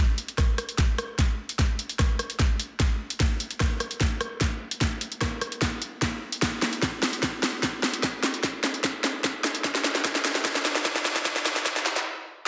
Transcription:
0.18 closed hi-hat medium
0.28 closed hi-hat soft
0.38 kick loud
0.38 cross-stick medium
0.38 snare soft
0.38 closed hi-hat medium
0.58 cross-stick medium
0.58 closed hi-hat medium
0.69 closed hi-hat soft
0.78 kick medium
0.78 snare medium
0.78 closed hi-hat medium
0.98 cross-stick medium
0.98 closed hi-hat medium
1.19 kick medium
1.19 snare medium
1.19 closed hi-hat medium
1.49 closed hi-hat medium
1.59 kick loud
1.59 snare medium
1.59 closed hi-hat medium
1.79 closed hi-hat medium
1.89 closed hi-hat soft
1.99 kick loud
1.99 cross-stick medium
1.99 snare medium
1.99 closed hi-hat medium
2.19 cross-stick soft
2.19 closed hi-hat medium
2.30 closed hi-hat soft
2.39 kick medium
2.39 snare medium
2.39 closed hi-hat medium
2.60 closed hi-hat medium
2.80 kick loud
2.80 snare medium
2.80 closed hi-hat medium
3.10 closed hi-hat medium
3.20 kick loud
3.20 snare medium
3.20 closed hi-hat medium
3.40 closed hi-hat medium
3.51 closed hi-hat soft
3.60 kick loud
3.60 cross-stick medium
3.60 snare medium
3.60 closed hi-hat medium
3.80 cross-stick soft
3.80 closed hi-hat medium
3.91 closed hi-hat soft
4.00 kick loud
4.00 snare medium
4.00 closed hi-hat medium
4.21 cross-stick medium
4.21 closed hi-hat medium
4.41 kick loud
4.41 snare medium
4.41 closed hi-hat medium
4.71 closed hi-hat medium
4.81 kick loud
4.81 snare medium
4.81 closed hi-hat medium
5.01 closed hi-hat medium
5.12 closed hi-hat soft
5.21 kick loud
5.21 cross-stick medium
5.21 snare medium
5.21 closed hi-hat medium
5.41 cross-stick medium
5.41 closed hi-hat soft
5.52 closed hi-hat soft
5.62 kick medium
5.62 snare medium
5.62 closed hi-hat medium
5.82 closed hi-hat medium
6.02 kick loud
6.02 snare medium
6.02 closed hi-hat medium
6.32 closed hi-hat medium
6.42 kick loud
6.42 snare medium
6.42 closed hi-hat medium
6.62 snare medium
6.62 closed hi-hat soft
6.73 closed hi-hat soft
6.82 kick loud
6.82 snare medium
6.82 closed hi-hat medium
7.03 snare medium
7.03 closed hi-hat medium
7.13 closed hi-hat soft
7.23 kick loud
7.23 snare medium
7.23 closed hi-hat medium
7.43 snare medium
7.43 closed hi-hat soft
7.63 kick loud
7.63 snare medium
7.63 closed hi-hat medium
7.83 snare medium
7.94 closed hi-hat medium
8.03 kick loud
8.03 snare medium
8.03 closed hi-hat medium
8.23 snare medium
8.23 closed hi-hat medium
8.34 closed hi-hat soft
8.43 kick loud
8.43 snare medium
8.43 closed hi-hat medium
8.64 snare medium
8.64 closed hi-hat medium
8.74 closed hi-hat soft
8.84 kick loud
8.84 snare medium
8.84 closed hi-hat medium
9.04 snare medium
9.04 closed hi-hat medium
9.24 kick loud
9.24 snare medium
9.24 closed hi-hat medium
9.44 snare medium
9.55 closed hi-hat medium
9.64 kick loud
9.64 snare medium
9.64 closed hi-hat medium
9.75 snare medium
9.84 snare loud
9.84 closed hi-hat medium
9.95 snare medium
9.95 closed hi-hat soft
10.04 kick loud
10.04 snare medium
10.04 closed hi-hat medium
10.15 snare medium
10.25 snare loud
10.25 closed hi-hat medium
10.35 snare medium
10.35 closed hi-hat soft
10.45 kick loud
10.45 snare loud
10.45 closed hi-hat medium
10.55 snare medium
10.65 snare medium
10.65 closed hi-hat medium
10.75 snare medium
10.85 kick loud
10.85 snare loud
10.85 closed hi-hat medium
10.96 snare medium
11.05 snare loud
11.16 snare medium
11.16 closed hi-hat medium
11.25 kick loud
11.25 snare loud
11.25 closed hi-hat medium
11.36 snare medium
11.46 snare loud
11.46 closed hi-hat medium
11.56 snare medium
11.56 closed hi-hat soft
11.66 kick loud
11.66 snare loud
11.66 closed hi-hat medium
11.76 snare medium
11.86 snare loud
11.86 closed hi-hat medium
11.96 snare medium
11.96 closed hi-hat soft

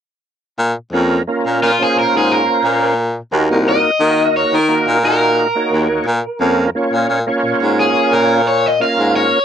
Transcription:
0.59 0.73 A#2 medium
0.93 1.19 F2 medium
0.93 1.22 A#3 medium
0.93 1.22 C#4 medium
0.93 1.23 F4 medium
0.93 1.23 A#4 medium
1.27 1.71 A#3 medium
1.27 1.72 C#4 medium
1.27 1.72 F4 medium
1.27 1.72 A#4 medium
1.46 1.58 A#2 medium
1.62 1.76 A#2 medium
1.62 1.82 F4 medium
1.79 2.93 A#3 medium
1.79 2.94 C#4 medium
1.79 2.94 F4 medium
1.79 1.97 G#4 medium
1.79 2.94 C5 medium
1.97 2.06 A#2 soft
1.97 2.15 A#4 medium
2.15 2.41 G#2 medium
2.15 2.31 G#4 medium
2.31 2.97 A#4 medium
2.64 3.16 A#2 medium
3.32 3.46 D#2 medium
3.32 3.91 A#3 medium
3.32 3.91 D#4 medium
3.32 3.91 F#4 medium
3.32 3.91 A#4 medium
3.51 3.77 C2 medium
3.69 4.34 D#5 medium
4.00 4.27 D#3 medium
4.00 4.59 A#3 medium
4.00 4.59 D#4 medium
4.00 4.59 F#4 medium
4.00 4.60 A#4 medium
4.35 4.44 D#2 soft
4.35 4.55 C#5 medium
4.53 4.79 D#3 medium
4.53 5.03 A#4 medium
4.69 4.98 A#3 medium
4.69 4.98 D#4 medium
4.69 4.99 F#4 medium
4.69 4.99 A#4 medium
4.88 5.46 A#2 medium
5.03 5.47 A#3 medium
5.03 5.47 D#4 medium
5.03 5.48 F#4 medium
5.03 5.48 A#4 medium
5.03 7.06 A#4 medium
5.55 6.06 A#3 medium
5.55 6.06 D#4 medium
5.55 6.06 F#4 medium
5.55 6.07 C#5 medium
5.72 5.86 D#2 medium
5.90 5.98 D#2 soft
6.06 6.20 A#2 medium
6.40 6.67 F2 medium
6.40 6.70 A#3 medium
6.40 6.70 C#4 medium
6.40 6.70 F4 medium
6.40 6.70 A#4 medium
6.75 7.19 A#3 medium
6.75 7.19 C#4 medium
6.75 7.19 F4 medium
6.75 7.20 C#5 medium
6.93 7.05 A#2 medium
7.09 7.23 A#2 medium
7.27 8.41 A#3 medium
7.27 8.42 C#4 medium
7.27 8.42 F4 medium
7.27 8.42 C#5 loud
7.44 7.53 A#2 soft
7.62 7.88 G#2 medium
7.80 8.12 G#4 medium
8.12 8.78 A#2 medium
8.12 8.46 A#4 medium
8.48 8.66 C#5 medium
8.66 8.81 D#5 medium
8.80 9.39 A#3 medium
8.80 9.39 C#4 medium
8.80 9.39 F4 medium
8.80 9.39 A#4 medium
8.80 9.15 F5 medium
8.99 9.25 G#2 medium
9.16 9.44 C#5 loud

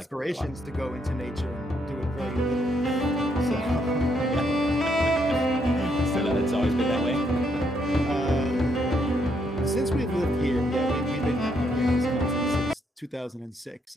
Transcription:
0.40 2.38 G2 medium
0.40 2.38 D3 medium
0.40 frame drum medium
0.58 frame drum soft
0.74 frame drum medium
1.06 frame drum medium
1.23 frame drum soft
1.38 frame drum medium
1.54 frame drum soft
1.70 frame drum medium
2.03 frame drum medium
2.18 2.33 G3 medium
2.18 2.38 G3 medium
2.18 frame drum soft
2.34 2.86 B3 medium
2.34 frame drum medium
2.38 6.31 G2 medium
2.38 6.31 D3 medium
2.38 2.85 B3 medium
2.54 frame drum soft
2.85 3.02 C4 medium
2.85 3.01 C4 medium
3.00 3.16 D4 medium
3.00 3.18 D4 medium
3.00 frame drum medium
3.16 3.33 D4 medium
3.16 3.36 D4 medium
3.16 frame drum soft
3.34 3.52 B3 medium
3.34 frame drum medium
3.51 3.65 A3 medium
3.51 3.69 A3 medium
3.51 frame drum soft
3.66 3.80 B3 medium
3.66 3.86 B3 medium
3.66 frame drum medium
3.81 4.17 B3 medium
3.87 4.19 B3 medium
4.01 frame drum medium
4.16 4.36 C4 medium
4.16 4.35 C4 medium
4.16 frame drum soft
4.34 4.83 D4 loud
4.34 4.67 D4 medium
4.34 frame drum medium
4.53 frame drum soft
4.68 4.83 D4 medium
4.68 frame drum medium
4.81 5.18 E4 loud
4.81 4.99 E4 medium
5.00 5.15 E4 medium
5.00 frame drum medium
5.16 5.33 D4 medium
5.16 frame drum soft
5.31 5.63 C4 medium
5.31 5.65 C4 medium
5.31 frame drum medium
5.63 5.79 B3 medium
5.63 5.82 B3 medium
5.63 frame drum medium
5.80 6.15 D4 medium
5.80 6.16 D4 medium
5.80 frame drum soft
5.99 frame drum medium
6.14 6.33 G3 medium
6.14 6.31 G3 medium
6.30 10.26 G2 medium
6.30 10.25 D3 medium
6.30 6.79 B3 medium
6.30 6.81 B3 medium
6.30 frame drum medium
6.48 frame drum soft
6.63 frame drum medium
6.79 6.96 C4 medium
6.79 6.98 C4 medium
6.94 7.12 D4 medium
7.12 7.28 D4 medium
7.12 7.30 D4 medium
7.12 frame drum soft
7.28 7.45 B3 medium
7.28 7.46 B3 medium
7.28 frame drum medium
7.43 7.61 D4 medium
7.43 7.62 D4 medium
7.43 frame drum soft
7.60 7.78 C4 medium
7.60 frame drum medium
7.75 8.10 D4 medium
7.75 8.12 D4 medium
7.94 frame drum medium
8.10 8.27 G3 medium
8.10 8.28 G3 medium
8.10 frame drum soft
8.25 8.74 B3 medium
8.25 8.77 B3 medium
8.25 frame drum medium
8.44 frame drum soft
8.59 frame drum medium
8.75 8.92 C4 medium
8.91 9.09 D4 medium
8.91 frame drum medium
9.07 9.25 B3 medium
9.07 9.26 B3 medium
9.07 frame drum soft
9.23 9.90 G3 medium
9.23 9.87 G3 soft
9.23 frame drum medium
9.41 frame drum soft
9.58 frame drum medium
9.91 frame drum medium
10.09 10.25 G3 medium
10.09 10.23 G3 medium
10.22 12.73 G2 medium
10.22 12.73 D3 medium
10.22 10.56 B3 medium
10.22 10.74 B3 medium
10.22 frame drum medium
10.40 frame drum soft
10.56 10.73 B3 medium
10.56 frame drum medium
10.72 10.91 C4 medium
10.72 10.90 C4 medium
10.89 11.05 D4 medium
10.89 11.24 D4 medium
10.89 frame drum medium
11.06 11.21 D4 medium
11.06 frame drum soft
11.23 11.70 B3 medium
11.23 11.38 B3 medium
11.23 frame drum medium
11.39 11.54 A3 medium
11.39 frame drum soft
11.56 11.71 B3 medium
11.56 frame drum medium
11.71 11.86 B3 medium
11.71 12.06 B3 loud
11.88 12.03 B3 medium
11.88 frame drum medium
12.04 12.21 C4 medium
12.04 frame drum soft
12.20 12.52 D4 medium
12.20 12.72 D4 medium
12.20 frame drum medium
12.38 frame drum soft
12.53 12.69 D4 medium
12.53 frame drum medium
12.69 12.73 E4 medium

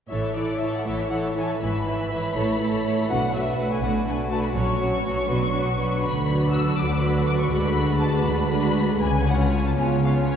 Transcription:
0.10 0.75 A1 medium
0.10 0.76 A2 medium
0.10 0.35 E3 soft
0.10 0.35 E4 soft
0.10 0.36 A4 soft
0.10 0.36 C#5 soft
0.10 0.35 E5 medium
0.35 0.61 E3 soft
0.35 0.61 E4 soft
0.35 0.61 A4 soft
0.35 0.61 C#5 soft
0.35 0.61 D5 medium
0.60 0.86 E3 soft
0.60 0.86 E4 soft
0.60 0.86 A4 soft
0.60 0.86 C#5 soft
0.60 0.73 E5 medium
0.76 0.80 F#5 soft
0.86 1.50 A1 soft
0.86 1.50 A2 medium
0.86 1.11 E3 soft
0.86 1.11 E4 soft
0.86 1.11 A4 soft
0.86 1.12 C#5 soft
0.86 1.11 E5 medium
1.11 1.36 E3 soft
1.11 1.36 E4 soft
1.11 1.36 A4 soft
1.11 1.37 C#5 soft
1.11 1.19 F#5 soft
1.37 1.60 E3 soft
1.37 1.60 E4 soft
1.37 1.61 A4 soft
1.37 1.62 C#5 soft
1.37 1.49 G#5 medium
1.50 1.62 A5 soft
1.60 2.24 G#1 medium
1.60 2.25 G#2 medium
1.60 1.86 E3 soft
1.60 1.85 E4 soft
1.60 1.86 B4 soft
1.60 1.86 E5 soft
1.60 3.07 B5 medium
1.87 2.10 E3 soft
1.87 2.10 E4 soft
1.87 2.11 B4 soft
1.87 2.11 E5 soft
2.11 2.36 E3 soft
2.11 2.33 E4 soft
2.11 2.36 B4 soft
2.11 2.36 E5 soft
2.35 2.99 A1 medium
2.35 2.99 A2 soft
2.35 2.60 A3 soft
2.35 2.59 E4 soft
2.35 2.60 A4 soft
2.35 2.60 C#5 soft
2.61 2.84 A3 soft
2.61 2.84 E4 soft
2.61 2.85 A4 soft
2.61 2.85 C#5 soft
2.85 3.09 A3 soft
2.85 3.10 E4 soft
2.85 3.10 A4 soft
2.85 3.10 C#5 soft
3.09 3.72 B1 medium
3.09 3.72 B2 medium
3.09 3.34 A3 soft
3.09 3.34 D4 soft
3.09 3.34 F#4 soft
3.09 3.34 B4 soft
3.09 3.34 F#5 medium
3.34 3.59 A3 soft
3.34 3.58 D4 soft
3.34 3.58 F#4 soft
3.34 3.57 B4 soft
3.34 3.59 E5 medium
3.59 3.83 A3 soft
3.59 3.83 D4 soft
3.59 3.83 F#4 soft
3.59 3.83 B4 soft
3.59 3.72 F#5 medium
3.72 3.83 G#5 medium
3.82 4.44 B1 medium
3.82 4.44 B2 medium
3.82 4.06 A3 soft
3.82 4.07 D4 soft
3.82 4.07 F#4 soft
3.82 4.07 B4 soft
3.82 3.91 F#5 medium
4.08 4.30 A3 soft
4.08 4.30 D4 soft
4.08 4.30 F#4 soft
4.08 4.30 B4 soft
4.08 4.16 G#5 medium
4.31 4.55 A3 soft
4.31 4.55 D4 soft
4.31 4.54 F#4 soft
4.31 4.55 B4 soft
4.31 4.43 A5 medium
4.43 4.48 B5 medium
4.55 5.18 A#1 medium
4.55 5.18 A#2 medium
4.55 4.78 F#3 soft
4.55 4.79 C#4 soft
4.55 4.79 F#4 soft
4.55 4.80 C#5 soft
4.55 6.01 C#6 medium
4.80 5.04 F#3 soft
4.80 5.03 C#4 soft
4.80 5.05 F#4 soft
4.80 5.04 C#5 soft
5.05 5.29 F#3 soft
5.05 5.29 C#4 soft
5.05 5.30 F#4 soft
5.05 5.30 C#5 soft
5.29 5.93 B1 medium
5.29 5.93 B2 medium
5.29 5.53 F#3 soft
5.29 5.52 D4 soft
5.29 5.54 F#4 soft
5.29 5.54 B4 soft
5.54 5.78 F#3 soft
5.54 5.78 D4 soft
5.54 5.78 F#4 soft
5.54 5.78 B4 soft
5.79 6.04 F#3 soft
5.79 6.04 D4 soft
5.79 6.04 F#4 soft
5.79 6.04 B4 soft
6.03 6.69 D2 medium
6.03 6.70 D3 medium
6.03 6.52 B5 medium
6.27 7.00 F#3 soft
6.27 7.00 D4 soft
6.27 7.01 F#4 soft
6.27 7.01 B4 soft
6.52 6.77 E6 medium
6.78 7.43 D2 medium
6.78 7.43 D3 medium
6.78 7.03 D6 medium
7.00 7.51 F#3 soft
7.00 7.51 D4 soft
7.00 7.49 F#4 medium
7.00 7.50 B4 medium
7.00 7.26 B5 medium
7.26 7.32 D6 medium
7.39 7.52 C#6 medium
7.50 8.17 D2 medium
7.50 8.17 D3 medium
7.50 7.76 G#3 soft
7.50 7.76 D4 soft
7.50 7.74 F#4 soft
7.50 7.74 B4 soft
7.50 7.99 B5 medium
7.75 8.50 G#3 soft
7.75 8.50 D4 soft
7.75 8.49 F#4 soft
7.75 8.49 B4 soft
7.99 8.24 A5 medium
8.23 8.92 D2 medium
8.23 8.92 D3 medium
8.23 9.00 B5 medium
8.51 9.00 G#3 soft
8.51 9.00 D4 medium
8.51 9.00 F#4 medium
8.51 9.01 B4 medium
9.00 9.68 C#2 medium
9.00 9.69 C#3 medium
9.00 9.26 G#5 medium
9.26 9.77 G#3 soft
9.26 9.77 C#4 soft
9.26 9.77 F4 soft
9.26 9.78 C#5 soft
9.26 9.52 F#5 medium
9.52 9.65 G#5 medium
9.66 9.71 A5 medium
9.77 10.36 C#2 medium
9.77 10.36 C#3 medium
9.77 10.03 B3 soft
9.77 10.02 C#4 soft
9.77 10.04 F4 soft
9.77 10.03 C#5 soft
9.77 9.86 G#5 medium
10.03 10.36 B3 soft
10.03 10.36 C#4 soft
10.03 10.36 F4 soft
10.03 10.36 C#5 soft
10.03 10.13 F5 medium
10.30 10.36 C#5 medium

